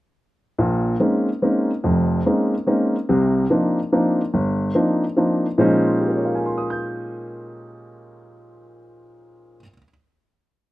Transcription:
grand piano
0.59 A#1 A#2
1.00 G#3 A#3 C4 C#4 D#4
1.42 G#3 A#3 C4 C#4 D#4
1.84 F1 F2
2.26 G#3 A#3 C4 C#4 D#4
2.67 G#3 A#3 C4 C#4 D#4
3.09 C2 C3
3.50 F3 A#3 C4 D4 D#4
3.92 F3 A#3 C4 D4 D#4
4.34 G1
4.75 F3 A#3 C4 D4 D#4
5.17 F3 A#3 C4 D4 D#4
5.58 A#2 F3 G#3 C#4 D#4 C5
6.00 G4
6.08 A#4
6.16 C#5
6.25 F5
6.35 G#5
6.46 C6
6.58 D#6
6.70 G6

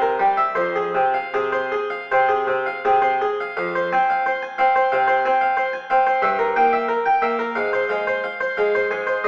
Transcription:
harpsichord
Already playing: C3
0.02 A#4
0.19 G3
0.37 E5
0.55 F2 C5
0.76 G#4
0.95 C3
1.14 F5
1.34 C3 G#4
1.52 C5
1.72 G#4
1.90 F5
2.11 C3 C5
2.29 G#4
2.47 C3
2.66 F5
2.85 C3 G#4
3.02 C5
3.22 G#4
3.40 F5
3.57 F2 F5
3.75 C5
3.92 C4 G#5
4.10 F5
4.26 C5
4.43 G#5
4.58 C4 F5
4.76 C5
4.92 C3 F5
5.08 C5
5.25 C4 G#5
5.41 F5
5.57 C5
5.73 G#5
5.90 C4 F5
6.07 C5
6.22 G2 E5
6.39 A#4
6.56 A#3 G5
6.73 E5
6.89 A#4
7.06 G5
7.22 A#3 E5
7.39 A#4
7.55 G#2 F5
7.73 C5
7.89 G#3 F5
8.07 C5
8.24 F5
8.41 C5
8.57 G#3 F5
8.75 C5
8.91 G#2 G#5
9.07 C5

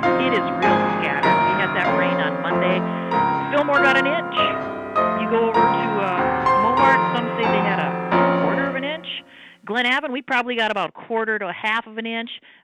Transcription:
grand piano
Already playing: A0 A1 C5 C6
0.03 F3 C4 D#4 F4 F5
0.62 G#1 G#2 F3 A#3 D4 G#4 G#5
1.23 F#1 F#2 D#3 A#3 D#4 A#4 A#5
1.85 F1 F2 F3 A#3 C#4 F4 F5
2.50 F1 F2 F3 A3 C4
3.11 C#1 C#2 A#4 A#5
3.76 F3 A#3 F4 F5 F6
4.37 C1 C2 D#5 D#6
4.96 F3 A3 F4 D#5 D#6
5.54 C#1 C#2 F3 A#3 F4 A#4 A#5
6.17 D#1 D#2 D#3 C4 F#4
6.46 C5 C6
6.77 F1 F2 D#3 C4 F4 A#4 A#5
7.43 F1 F2 D#3 C4 F#4 A4 A5
8.11 A#1 F2 F3 A#3 C#4 F4 A#5

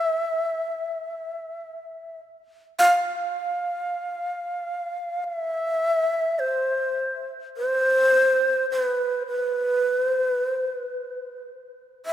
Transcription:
shakuhachi
Already playing: E5
2.79 F5
5.24 E5
6.39 C5
7.57 C5
8.72 B4
9.27 B4
10.07 C5
10.23 B4
10.51 C5
10.67 B4
12.06 E5

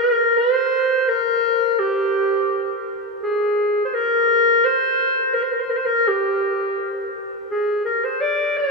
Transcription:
clarinet
Already playing: A#4
0.37 C5
1.08 A#4
1.79 G4
3.23 G#4
3.85 C5
3.94 A#4
4.64 C5
5.34 A#4
5.43 C5
5.52 A#4
5.60 C5
5.70 A#4
5.76 C5
5.85 A#4
6.08 G4
7.51 G#4
7.85 A#4
8.04 C5
8.21 D5
8.57 C5

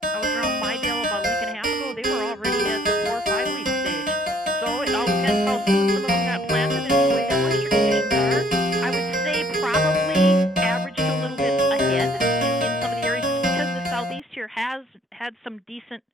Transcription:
harpsichord
0.03 D#4
0.23 D4 C5
0.43 C4 D#5
0.63 C4
0.83 D4 D5
1.04 D#4
1.24 F4 C5
1.64 D4 A#4
2.04 C4 G#4
2.45 B3 G4
2.52 G#4
2.60 G4
2.66 D4
2.86 D#4 G#4
3.06 F4
3.26 D#4 G4
3.46 D4
3.66 C4 C5
3.86 D4
4.07 D#4
4.27 F4
4.46 D#4
4.66 D4
4.87 C4 G#4
5.07 F3 G4
5.27 G#3 F4
5.47 F4
5.67 G3 G4
5.88 G#4
6.08 F3 A#3 A#4
6.49 D#3 G4
6.70 C4
6.90 C#3 C#4 F4
7.10 A#3
7.30 C3 C4 E4
7.51 G#4
7.71 C#3 G#3 A#4
7.91 C5
8.11 C3 A#3 A#4
8.31 G#4
8.51 F3 C4 G4
8.72 G#4
8.93 A#4
9.13 C5
9.34 A#4
9.54 G#4
9.74 D#3 D#4 C5
9.95 D#3
10.15 F#3 C#4
10.56 F3 D#4
10.98 D#3 C4
11.38 C#3
11.59 C#4
11.79 C3 D#4
12.00 F4
12.20 A#2 D#4 A#4
12.41 C#4
12.61 D#4
12.82 F4
13.03 D#4
13.23 C#4
13.44 F3 C4 C5
13.85 F4

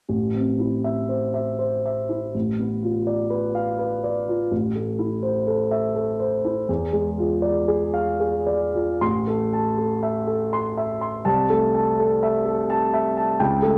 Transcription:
grand piano
0.08 A1
0.34 C4
0.59 E4
0.84 E5
1.09 C5
1.34 E5
1.59 C5
1.86 E5
2.09 E4
2.34 A1
2.59 B3
2.83 F4
3.07 D5
3.30 B4
3.55 F5
3.79 B4
4.04 D5
4.28 F4
4.51 A1
4.75 A3
4.99 E4
5.23 C5
5.47 A4
5.71 E5
5.96 A4
6.20 C5
6.45 E4
6.69 E2
6.93 G#3
7.18 F4
7.42 D5
7.68 G#4
7.94 F5
8.20 G#4
8.46 D5
8.74 F4
9.01 A1 C6
9.27 A3 A4
9.53 A5
9.78 A4
10.03 E5
10.27 A4
10.53 C6
10.77 E5
11.01 C6
11.25 C2 A5
11.50 A3 A4
11.75 A5
11.99 A4
12.23 E5
12.46 A4
12.70 A5
12.94 E5
13.17 A5
13.39 C#2 G5
13.62 A3 A4

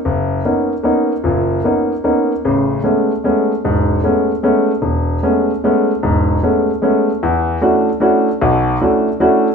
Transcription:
grand piano
0.05 F#1
0.45 A#3 B3 C#4 D#4
0.83 A#3 B3 C#4 D#4
1.24 F#1 A#2
1.64 A#3 B3 C#4 D#4
2.04 A#3 B3 C#4 D#4
2.45 A1 C#3
2.84 G#3 A3 B3 C#4
3.24 G#3 A3 B3 C#4
3.65 E1 G#2
4.04 G#3 A3 B3 C#4
4.43 G#3 A3 B3 C#4
4.82 E1
5.23 G#3 A3 B3 C#4
5.64 G#3 A3 B3 C#4
6.03 E1 G#2
6.43 G#3 A3 B3 C#4
6.82 G#3 A3 B3 C#4
7.23 E2
7.61 A3 C#4 D4 E4 F#4
8.00 A3 C#4 D4 E4 F#4
8.42 B1 B2
8.81 A3 C#4 D4 E4 F#4
9.20 A3 C#4 D4 E4 F#4

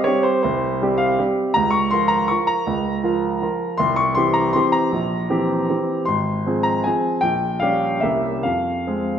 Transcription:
grand piano
0.04 G3 C4 G4 C#5
0.23 C5
0.43 C2 C5
0.82 G3 C4 G4
0.98 F5
1.19 G3 C4 G4
1.54 C#2 A#5
1.71 C#6
1.91 F3 F4 A#4 C6
2.08 A#5
2.28 F3 F4 A#4 C#6
2.47 A#5
2.67 C#2
3.04 F3 F4 A#4
3.42 F3 F4 A#4
3.77 C2 C6
3.96 C#6
4.15 E3 C4 G4 C6
4.34 A#5
4.53 E3 C4 G4 C6
4.72 A#5
4.92 A#1
5.30 E3 C4 G4
5.69 E3 C4 G4
6.05 G#1 C6
6.47 F3 C4 G#4
6.63 A#5
6.84 F3 C4 G#4 G#5
7.21 A#1 G5
7.60 G3 C#4 G4 F5
8.00 C2 A#3 C#4 G4 E5
8.43 F2 F5
8.87 G#3 C4 G#4

